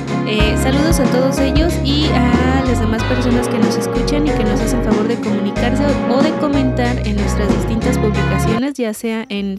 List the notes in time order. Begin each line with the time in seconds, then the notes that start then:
0.07 C#3 F3 G#3 B3 F4, closed hi-hat
0.38 C#2 C#3 F3 G#3 B3 D#4 F4, kick, closed hi-hat
0.72 C#4, closed hi-hat
0.91 kick
1.04 snare, closed hi-hat
1.37 C#2 D#4, closed hi-hat
1.56 kick
1.69 closed hi-hat
1.88 snare
2.00 C#3 F3 G#3 B3 F4, closed hi-hat
2.33 D#2, snare, closed hi-hat
2.65 F#1, closed hi-hat
2.98 G#1 A#2 B2 F#3 G#3 C#4 D#4 F#4 B4, crash
3.31 A#3, closed hi-hat
3.62 snare, closed hi-hat
3.95 F#1, closed hi-hat
4.26 B2 F#3 G#3 B3 C#4 A#4, closed hi-hat
4.46 closed hi-hat
4.59 D#4, closed hi-hat
4.91 snare, closed hi-hat
5.10 closed hi-hat
5.23 B2 F#3 G#3 A#3 C#4, closed hi-hat
5.55 G#1 B2 F#3 G#3 A#3 C#4 D#4, closed hi-hat
5.87 C#4, closed hi-hat
6.20 snare, closed hi-hat
6.53 B1 D#4, closed hi-hat
6.85 closed hi-hat
7.04 closed hi-hat
7.17 B2 F#3 G#3 A#3 C#4, closed hi-hat
7.49 G#1, snare, closed hi-hat
7.80 C#2 C#3 F3 G#3 B3 F4, closed hi-hat
8.14 B2 C#3 F3 G#3 F4 G#4 B4, closed hi-hat
8.47 A#3, closed hi-hat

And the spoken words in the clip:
Eh, saludos a todos ellos y a las demás personas que nos escuchan y que nos hacen favor de comunicarse o, de comentar en nuestras distintas publicaciones, ya sea en